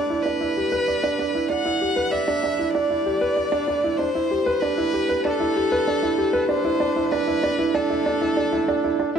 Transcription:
Already playing: upright piano D4 E4 G4 B4 D5, violin D5
0.10 upright piano E4
0.22 upright piano D4, violin B4
0.41 upright piano E4
0.57 upright piano G4
0.72 upright piano B4
0.88 upright piano D5
1.04 upright piano D4
1.19 upright piano D4
1.35 upright piano E4
1.49 upright piano D4, violin F#5
1.65 upright piano E4
1.81 upright piano G4
1.96 upright piano B4
2.11 upright piano D5, violin E5
2.28 upright piano D4
2.44 upright piano D4
2.59 upright piano E4
2.73 upright piano D4, violin D5
2.90 upright piano E4
3.06 upright piano G4
3.21 upright piano B4
3.37 upright piano D5
3.52 upright piano D4
3.68 upright piano D4
3.84 upright piano E4
3.98 upright piano D4, violin C5
4.15 upright piano E4
4.31 upright piano G4
4.46 upright piano B4
4.60 upright piano D4, violin B4
4.78 upright piano E4
4.94 upright piano G4
5.09 upright piano B4
5.24 upright piano D4, violin A4
5.40 upright piano E4
5.56 upright piano G4
5.72 upright piano B4
5.88 upright piano D4
6.03 upright piano E4
6.18 upright piano G4
6.33 upright piano B4
6.49 upright piano D4, violin C5
6.65 upright piano E4
6.80 upright piano D4
6.96 upright piano E4
7.11 upright piano D4, violin B4
7.27 upright piano E4
7.43 upright piano D4
7.59 upright piano E4
7.74 upright piano D4, violin A4
7.90 upright piano E4
8.06 upright piano D4
8.21 upright piano E4
8.37 upright piano D4
8.52 upright piano E4
8.68 upright piano D4
8.84 upright piano E4
8.99 upright piano D4
9.15 upright piano E4

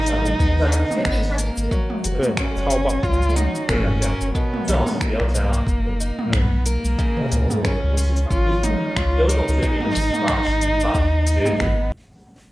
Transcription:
Already playing: sub bass G#1, steel-string acoustic guitar G#3 B3, cello D#4
0.06 steel-string acoustic guitar D#4, open hi-hat, shaker
0.26 shaker
0.39 sub bass D#2, steel-string acoustic guitar B3, kick, shaker
0.72 steel-string acoustic guitar D#4, open hi-hat, shaker
0.91 mid tom, shaker
1.05 sub bass G#1, cello B3, finger snap, kick, shaker
1.38 cello A#3, steel-string acoustic guitar A#4, open hi-hat, shaker
1.57 sub bass G#1, shaker
1.71 steel-string acoustic guitar F#3, kick, shaker
1.90 mid tom
2.04 sub bass F#1, steel-string acoustic guitar F#4, open hi-hat, shaker
2.23 mid tom, shaker
2.37 steel-string acoustic guitar C#4, cello C#4, finger snap, kick, shaker
2.56 sub bass F#1
2.70 open hi-hat, shaker
2.89 shaker
3.03 sub bass C#2, steel-string acoustic guitar C#4, cello F4, kick, shaker
3.13 shaker
3.22 shaker
3.30 shaker
3.35 cello D#4, steel-string acoustic guitar F#4, mid tom, open hi-hat, shaker
3.55 shaker
3.69 sub bass F#1, cello C#4, steel-string acoustic guitar C#4, finger snap, kick, shaker
4.02 steel-string acoustic guitar A#4, open hi-hat, shaker
4.21 sub bass F#1, shaker
4.35 steel-string acoustic guitar B2, cello B3, kick, shaker
4.54 mid tom
4.68 sub bass B1, steel-string acoustic guitar D#4, open hi-hat, shaker
4.87 mid tom, shaker
5.01 cello A#3, finger snap, kick, shaker
5.20 sub bass B1, finger snap
5.34 steel-string acoustic guitar D#4, shaker
5.53 shaker
5.67 sub bass F#1, kick, shaker
6.00 steel-string acoustic guitar D#4, shaker
6.19 mid tom
6.33 sub bass B1, cello B3, finger snap, kick, shaker
6.66 cello A#3, steel-string acoustic guitar A#4, open hi-hat, shaker
6.85 sub bass B1, shaker
6.99 steel-string acoustic guitar C#3, kick, shaker
7.17 mid tom
7.32 sub bass C#2, steel-string acoustic guitar F4, open hi-hat, shaker
7.50 mid tom, shaker
7.64 cello C#4, steel-string acoustic guitar C#4, finger snap, kick, shaker
7.84 sub bass C#2
7.97 steel-string acoustic guitar F4, open hi-hat, shaker
8.16 shaker
8.30 sub bass G#1, steel-string acoustic guitar C#4, cello F4, kick, shaker
8.63 cello D#4, steel-string acoustic guitar F4, mid tom, open hi-hat, shaker
8.96 sub bass C#2, steel-string acoustic guitar C#4, cello F4, finger snap, kick, shaker
9.29 cello D#4, steel-string acoustic guitar A#4, open hi-hat, shaker
9.48 sub bass C#2, shaker
9.62 steel-string acoustic guitar G#2, kick, shaker
9.81 mid tom
9.95 sub bass G#1, steel-string acoustic guitar D#4, open hi-hat, shaker
10.14 mid tom, shaker
10.28 steel-string acoustic guitar B3, finger snap, kick, shaker
10.47 sub bass G#1, finger snap
10.61 steel-string acoustic guitar D#4, open hi-hat, shaker
10.80 shaker
10.94 sub bass D#2, steel-string acoustic guitar B3, kick, shaker
11.27 steel-string acoustic guitar D#4, open hi-hat, shaker
11.45 mid tom, shaker
11.60 sub bass G#1, cello B3, finger snap, kick, shaker

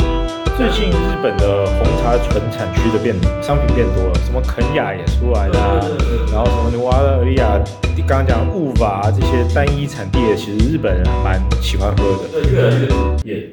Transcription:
Already playing: tenor saxophone E4
0.00 sub bass F#1, clean electric guitar B3 E4 G4 B4, upright piano E4 G4 B4, kick, closed hi-hat
0.28 closed hi-hat
0.46 sub bass G1, tenor saxophone G4, kick, cross-stick, closed hi-hat
0.75 tenor saxophone A4, closed hi-hat
0.92 clean electric guitar B3 E4 G4 B4, upright piano E4 G4 B4, tenor saxophone G4, kick, closed hi-hat
1.39 tenor saxophone D4, kick, closed hi-hat
1.66 sub bass B1, closed hi-hat
1.84 sub bass G1, clean electric guitar B3 E4 G4 B4, upright piano E4 G4 B4, kick, cross-stick, open hi-hat
2.12 closed hi-hat
2.31 tenor saxophone E4, kick, cross-stick, closed hi-hat
2.58 closed hi-hat
2.76 clean electric guitar B3 E4 G4 B4, upright piano E4 G4 B4, kick, open hi-hat
3.04 muted clean electric guitar stroke
3.23 tenor saxophone D4, kick, closed hi-hat
3.52 sub bass B1
3.68 sub bass B1, clean electric guitar B3 D4 F#4 B4, upright piano D4 F#4 B4, kick, open hi-hat
3.97 closed hi-hat
4.14 kick, cross-stick, closed hi-hat
4.44 closed hi-hat
4.60 clean electric guitar B3 D4 F#4 B4, upright piano D4 F#4 B4, kick, closed hi-hat
5.07 sub bass C#2, kick, closed hi-hat
5.35 closed hi-hat
5.53 sub bass D2, clean electric guitar B3 D4 F#4 B4, upright piano D4 F#4 B4, kick, cross-stick, closed hi-hat
5.81 closed hi-hat
5.99 sub bass B1, kick, cross-stick, closed hi-hat
6.27 closed hi-hat
6.45 sub bass D2, clean electric guitar B3 D4 F#4 B4, upright piano D4 F#4 B4, kick, open hi-hat
6.73 muted clean electric guitar stroke
6.92 sub bass E2, kick, closed hi-hat
7.37 sub bass D2, clean electric guitar B3 E4 G4 B4, upright piano E4 G4 B4, kick, closed hi-hat
7.66 closed hi-hat
7.83 sub bass E2, kick, cross-stick, closed hi-hat
8.12 closed hi-hat
8.29 clean electric guitar B3 E4 G4 B4, upright piano E4 G4 B4, kick, closed hi-hat
8.76 kick, closed hi-hat
9.03 sub bass G2, closed hi-hat
9.21 sub bass E2, clean electric guitar B3 E4 G4 B4, upright piano E4 G4 B4, kick, open hi-hat
9.49 closed hi-hat
9.67 kick, cross-stick, closed hi-hat
9.95 closed hi-hat
10.13 clean electric guitar B3 E4 G4 B4, upright piano E4 G4 B4, kick, open hi-hat
10.42 muted clean electric guitar stroke
10.59 kick, closed hi-hat
10.89 sub bass B1
11.05 sub bass B1, clean electric guitar B3 D4 F#4 B4, upright piano D4 F#4 B4, kick, open hi-hat
11.33 closed hi-hat
11.51 kick, cross-stick, closed hi-hat
11.80 closed hi-hat
11.97 clean electric guitar B3 D4 F#4 B4, upright piano D4 F#4 B4, kick, open hi-hat
12.44 sub bass B2, kick, closed hi-hat
12.71 closed hi-hat
12.89 sub bass D2, clean electric guitar B3 D4 F#4 B4, upright piano D4 F#4 B4, kick, cross-stick, closed hi-hat
13.18 closed hi-hat

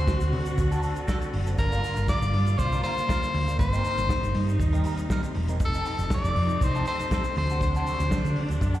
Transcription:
Already playing: string section D3 A3 C4 F#4, tenor saxophone C5
0.08 muted clean electric guitar stroke, kick, snare, shaker
0.20 fingered electric bass D2, muted clean electric guitar stroke, closed hi-hat, shaker
0.32 fingered electric bass D3, open hi-hat
0.46 muted clean electric guitar stroke, closed hi-hat, shaker
0.58 fingered electric bass D2, muted clean electric guitar stroke, kick, closed hi-hat, shaker
0.71 clean electric guitar C4 F#4 A4, closed hi-hat, shaker
0.83 clean electric guitar C4 F#4 A4, open hi-hat, shaker
0.96 muted clean electric guitar stroke, closed hi-hat, shaker
1.07 clean electric guitar C4 F#4 A4, kick, snare, shaker
1.21 muted clean electric guitar stroke, closed hi-hat, shaker
1.33 fingered electric bass F#1, muted clean electric guitar stroke, open hi-hat
1.46 clean electric guitar C4 F#4 A4, closed hi-hat, shaker
1.58 fingered electric bass G1, string section G3 A#3 F4, tenor saxophone A#4, muted clean electric guitar stroke, kick, closed hi-hat, shaker
1.72 clean electric guitar D4 F4 A#4, closed hi-hat, shaker
1.83 clean electric guitar D4 F4 A#4, open hi-hat, shaker
1.96 fingered electric bass G1, muted clean electric guitar stroke, closed hi-hat, shaker
2.08 tenor saxophone D5, muted clean electric guitar stroke, kick, snare, shaker
2.22 fingered electric bass G1, muted clean electric guitar stroke, closed hi-hat, shaker
2.34 fingered electric bass G2, open hi-hat
2.46 muted clean electric guitar stroke, closed hi-hat, shaker
2.58 fingered electric bass C2, tenor saxophone C5, muted clean electric guitar stroke, kick, closed hi-hat, shaker
2.72 clean electric guitar D4 F4 A#4, closed hi-hat, shaker
2.83 clean electric guitar D4 F4 A#4, tenor saxophone C5, open hi-hat, shaker
2.97 muted clean electric guitar stroke, closed hi-hat, shaker
3.09 clean electric guitar D4 F4 A#4, kick, snare, shaker
3.22 muted clean electric guitar stroke, closed hi-hat, shaker
3.34 fingered electric bass D2, muted clean electric guitar stroke, open hi-hat
3.47 clean electric guitar D4 F4 A#4, closed hi-hat, shaker
3.59 fingered electric bass G1, string section C3 G3 D#4, tenor saxophone C5, muted clean electric guitar stroke, kick, closed hi-hat, shaker
3.72 clean electric guitar C4 D#4 A#4, closed hi-hat, shaker
3.84 clean electric guitar C4 D#4 A#4, open hi-hat, shaker
3.98 fingered electric bass G1, muted clean electric guitar stroke, closed hi-hat, shaker
4.09 muted clean electric guitar stroke, kick, snare, shaker
4.23 fingered electric bass G1, muted clean electric guitar stroke, closed hi-hat, shaker
4.35 fingered electric bass G2, open hi-hat
4.47 muted clean electric guitar stroke, closed hi-hat, shaker
4.60 fingered electric bass D#2, muted clean electric guitar stroke, kick, closed hi-hat, shaker
4.73 clean electric guitar C4 D#4 A#4, closed hi-hat, shaker
4.84 clean electric guitar C4 D#4 A#4, open hi-hat, shaker
4.97 muted clean electric guitar stroke, closed hi-hat, shaker
5.10 clean electric guitar C4 D#4 A#4, kick, snare, shaker
5.23 muted clean electric guitar stroke, closed hi-hat, shaker
5.34 fingered electric bass E1, muted clean electric guitar stroke, open hi-hat
5.48 clean electric guitar C4 D#4 A#4, closed hi-hat, shaker
5.60 fingered electric bass F1, string section F3 A3 D#4, muted clean electric guitar stroke, kick, closed hi-hat, shaker
5.65 tenor saxophone A4
5.73 clean electric guitar C4 D#4 A4, closed hi-hat, shaker
5.85 clean electric guitar C4 D#4 A4, open hi-hat, shaker
5.99 fingered electric bass F1, muted clean electric guitar stroke, closed hi-hat, shaker
6.10 tenor saxophone D5, muted clean electric guitar stroke, kick, snare, shaker
6.24 fingered electric bass F1, muted clean electric guitar stroke, closed hi-hat, shaker
6.36 fingered electric bass F2, open hi-hat
6.49 muted clean electric guitar stroke, closed hi-hat, shaker
6.61 fingered electric bass C2, tenor saxophone C5, muted clean electric guitar stroke, kick, closed hi-hat, shaker
6.75 clean electric guitar C4 D#4 A4, closed hi-hat, shaker
6.85 clean electric guitar C4 D#4 A4, tenor saxophone C5, open hi-hat, shaker
6.99 muted clean electric guitar stroke, closed hi-hat, shaker
7.11 clean electric guitar C4 D#4 A4, kick, snare, shaker
7.24 muted clean electric guitar stroke, closed hi-hat, shaker
7.36 fingered electric bass D2, string section F#3 D4, tenor saxophone C5, muted clean electric guitar stroke, open hi-hat
7.49 clean electric guitar C4 F#4 A4, closed hi-hat, shaker
7.61 tenor saxophone C5, muted clean electric guitar stroke, kick, closed hi-hat, shaker
7.75 clean electric guitar C4 F#4 A4, closed hi-hat, shaker
7.86 clean electric guitar C4 F#4 A4, open hi-hat, shaker
8.00 fingered electric bass D2, muted clean electric guitar stroke, closed hi-hat, shaker
8.11 muted clean electric guitar stroke, kick, snare, shaker
8.25 fingered electric bass D3, muted clean electric guitar stroke, closed hi-hat, shaker
8.36 open hi-hat
8.48 fingered electric bass D2, muted clean electric guitar stroke, closed hi-hat, shaker
8.61 fingered electric bass F#2, muted clean electric guitar stroke, kick, closed hi-hat, shaker
8.74 clean electric guitar C4 F#4 A4, closed hi-hat, shaker

